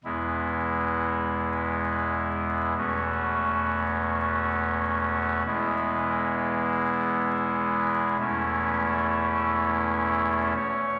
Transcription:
\new Staff \with { instrumentName = "Pipe organ" } { \time 3/4 \key e \major \tempo 4 = 66 <e,, e, gis b e'>2. | <e,, e, a cis' fis'>2. | <e,, e, gis b e'>2. | <e,, e, a cis' e'>2~ <e,, e, a cis' e'>8 cis''8 | }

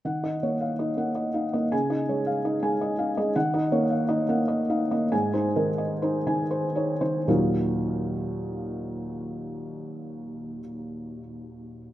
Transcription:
<<
  \new Staff \with { instrumentName = "Felt piano" } { \time 3/4 \key ees \dorian \tempo 4 = 92 << { ges''8 r2 r8 | aes''8 r2 r8 | ges''8 r2 r8 | aes''8 r2 r8 |
<ees, bes, ges bes ees' f'>2.~ | <ees, bes, ges bes ees' f'>2. | } \\ { \tuplet 3/2 { r8 ees''8 des''8 f''8 ees''8 ges''8 ees''8 f''8 ees''8 } | \tuplet 3/2 { r8 ees''8 des''8 f''8 ees''8 aes''8 ees''8 f''8 ees''8 } | \tuplet 3/2 { r8 ees''8 des''8 f''8 ees''8 ges''8 ees''8 f''8 ees''8 } | \tuplet 3/2 { r8 c''8 bes'8 ees''8 c''8 aes''8 c''8 des''8 c''8 } |
r2. | r2. | } >> }
  \new Staff \with { instrumentName = "Felt piano" } { \time 3/4 \key ees \dorian \tuplet 3/2 { ees8 ees'8 bes8~ bes8 ees'8 bes8~ bes8 ees'8 bes8 } | \tuplet 3/2 { des8 ees'8 aes8~ aes8 ees'8 aes8~ aes8 ees'8 aes8 } | \tuplet 3/2 { ees8 ees'8 bes8~ bes8 ees'8 bes8~ bes8 ees'8 bes8 } | \tuplet 3/2 { aes,8 ees'8 ees8~ ees8 ees'8 ees8~ ees8 ees'8 ees8 } |
r2. | r2. | }
>>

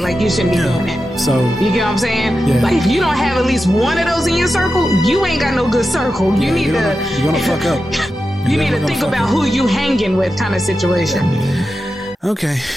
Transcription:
<<
  \new Staff \with { instrumentName = "Violin section" } { \time 4/4 \key e \minor \tempo 4 = 60 e''4 a''4 g''4. a''8 | b''4. a''8 g''2 | \key g \major g''4 b''4 a''4. b''8 | }
  \new Staff \with { instrumentName = "Violin section" } { \time 4/4 \key e \minor e'4 a'4 g'4. a'8 | b'4. a'8 g'2 | \key g \major g'4 b'4 a'4. b'8 | }
  \new Staff \with { instrumentName = "Viola section" } { \time 4/4 \key e \minor <g b>8 <g b>4 <g b>8 <fis b>8 <fis b>4 <fis b>8 | <g b>8 <g b>4 <g b>4 <g b>4 <g b>8 | \key g \major r8 <g b>4 <g b>4 <g b>4 <g b>8 | }
  \new Staff \with { instrumentName = "Cello section" } { \clef bass \time 4/4 \key e \minor e,4 e,4 dis,4 dis,4 | e,4 e,4 e,4 e,4 | \key g \major g,4 g,4 g,4 g,4 | }
  \new Staff \with { instrumentName = "Double bass section" } { \clef bass \time 4/4 \key e \minor e,,4 e,,4 dis,4 dis,4 | e,,4 e,,4 e,,4 e,,4 | \key g \major g,,4 g,,4 g,,4 g,,4 | }
>>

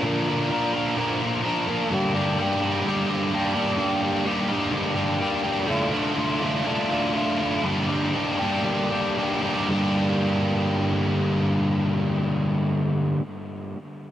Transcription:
\new Staff \with { instrumentName = "Overdriven electric guitar" } { \time 4/4 \key g \minor \tempo 4 = 125 <bes, d f bes d' bes'>8 <f bes d' bes'>8 <f bes d' bes'>8 <f bes d' bes'>8 <bes, d f bes d' bes'>8 <f bes d' bes'>8 <f bes d' bes'>8 <f bes d' bes'>8 | <g, d g bes d' g'>8 <g bes d' g'>8 <g bes d' g'>8 <g bes d' g'>8 <g, d g bes d' g'>8 <g bes d' g'>8 <g bes d' g'>8 <g bes d' g'>8 | <g, d g bes d' g'>8 <g bes d' g'>8 <g bes d' g'>8 <g bes d' g'>8 <g, d g bes d' g'>8 <g bes d' g'>8 <g bes d' g'>8 <g bes d' g'>8 | <d a d' f'>8 <a d' f'>8 <d a d' f'>8 <a d' f'>8 <d a d' f'>8 <a d' f'>8 <d a d' f'>8 <a d' f'>8 |
<g, d g bes d' g'>8 <g bes d' g'>8 <g bes d' g'>8 <g bes d' g'>8 <g, d g bes d' g'>8 <g bes d' g'>8 <g bes d' g'>8 <g bes d' g'>8 | <g, d g bes d' g'>1~ | <g, d g bes d' g'>1 | }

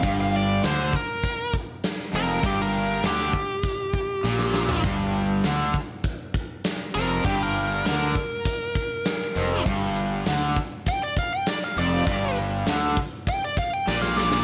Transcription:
<<
  \new Staff \with { instrumentName = "Lead electric guitar" } { \time 4/4 \key g \minor \tempo 4 = 100 f''16 f''16 d''8 c''8 bes'4 r4 bes'8 | g'16 bes'8. g'2. | r2. r8 bes'8 | g'16 bes'8. bes'2. |
r2 g''16 d''16 f''16 g''16 d''16 f''16 d''8~ | d''8 r4. g''16 d''16 f''16 g''16 d''16 f''16 d''8 | }
  \new Staff \with { instrumentName = "Overdriven electric guitar" } { \clef bass \time 4/4 \key g \minor g,4 d8 r2 f,8 | g,4 d8 r4. bes,4 | g,4 d8 r2 f,8 | g,4 d8 r2 f,8 |
g,4 d8 r2 f,8 | g,4 d8 r4. bes,4 | }
  \new Staff \with { instrumentName = "Fingered electric bass" } { \clef bass \time 4/4 \key g \minor g,,4 d,8 r2 f,,8 | g,,4 d,8 r4. bes,,4 | g,,4 d,8 r2 f,,8 | g,,4 d,8 r2 f,,8 |
g,,4 d,8 r2 f,,8 | g,,4 d,8 r4. bes,,4 | }
  \new DrumStaff \with { instrumentName = "Drums" } \drummode { \time 4/4 <hh bd>8 hh8 <hh sn>8 <hh bd>8 <hh bd>8 <hh bd>8 <hh sn>16 sn16 hh8 | <hh bd>8 hh8 <hh sn>16 sn16 <hh bd>8 <hh bd>8 <hh bd>8 sn16 sn16 sn16 tomfh16 | <hh bd>8 hh8 <hh sn>8 <hh bd>8 <hh bd>8 <hh bd>8 <hh sn>8 hh8 | <hh bd>8 hh8 <hh sn>16 sn16 <hh bd>8 <hh bd>8 <hh bd>8 <hh sn>16 sn16 hh8 |
<hh bd>8 hh8 <hh sn>8 <hh bd>8 <hh bd>8 <hh bd>8 <hh sn>16 sn16 hh8 | <hh bd>8 hh8 <hh sn>8 <hh bd>8 <hh bd>8 <hh bd>8 sn16 sn16 sn16 sn16 | }
>>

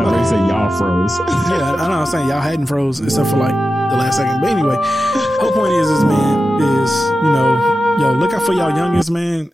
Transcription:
<<
  \new Staff \with { instrumentName = "Cor anglais" } { \time 3/4 \key f \major \tempo 4 = 60 e'8 f'2 r8 | g'4. d''8 c''8. bes'16 | aes'8 bes'2 g'8 | }
  \new Staff \with { instrumentName = "Grand piano" } { \time 3/4 \key f \major <f, g a c' g'>2. | <a, e a c' a'>2. | <aes, f bes c' ees'>2. | }
>>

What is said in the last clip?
I thought Okay. you said y'all froze. yeah, I know. I'm saying y'all hadn't froze except for like the last second. But anyway, whole point is, is man, is you know, yo, look out for y'all youngest man.